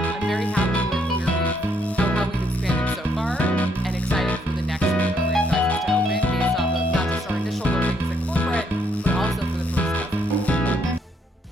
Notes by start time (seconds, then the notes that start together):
Already playing: B3 E4 G#4
0.04 high timbale, short guiro
0.21 G#2 G#4, high timbale, long guiro
0.57 B1 B3 E4 G#4, high conga, high timbale, low timbale, short guiro
0.74 B4, high timbale, short guiro
0.92 E2 C#5, high timbale, long guiro
1.10 B4
1.27 B3 E4 F#4 E5, high conga, high timbale, short guiro
1.45 high timbale, short guiro
1.62 G#2, high timbale, long guiro
1.98 B1 B3 E4 G#4, high conga, high timbale, low timbale, short guiro
2.16 high timbale, short guiro
2.34 B1, high timbale, long guiro
2.69 B3 D#4 F#4, high conga, high timbale, short guiro
2.87 high timbale, short guiro
3.04 D#2, high timbale, long guiro
3.39 F#2 B3 D#4 F#4, high conga, high timbale, low timbale, short guiro
3.58 high timbale, short guiro
3.75 B1, high timbale, long guiro
4.11 B3 D#4 A4, high conga, high timbale, short guiro
4.28 high timbale, short guiro
4.46 D#2, high timbale, long guiro
4.81 F#2 B3 D#4 F#4 D#5, high conga, high timbale, low timbale, short guiro
4.99 high timbale, short guiro
5.17 E2 E5, high timbale, long guiro
5.35 G#5
5.52 B3 E4 G#4 F#5, high conga, high timbale, short guiro
5.70 G#5, high timbale, short guiro
5.87 G#2 F#5, high timbale, long guiro
6.05 E5
6.23 B1 B3 E4 B4, high conga, high timbale, short guiro
6.40 F#5, high timbale, short guiro
6.58 E2 E5, high timbale, long guiro
6.76 E5
6.93 B3 E4 G#4 C#5, high conga, high timbale, short guiro
7.11 B4, high timbale, short guiro
7.29 G#2, high timbale, long guiro
7.64 B1 B3 E4 G#4, high conga, high timbale, short guiro
7.82 high timbale, short guiro
8.00 E2, high timbale, long guiro
8.35 B3 E4 G#4, high conga, high timbale, short guiro
8.53 high timbale, short guiro
8.71 G#2, high timbale, long guiro
9.06 B1 B3 E4 G#4, high conga, high timbale, short guiro
9.24 high timbale, short guiro
9.41 E2, high timbale, long guiro
9.77 B3 E4 G#4, high conga, high timbale, short guiro
9.94 high timbale, short guiro
10.12 G#2, high timbale, long guiro
10.30 high timbale
10.48 B1 B3 C#4 E4 G#4, high conga, short guiro
10.66 low timbale, short guiro
10.83 E2 B3, high timbale, long guiro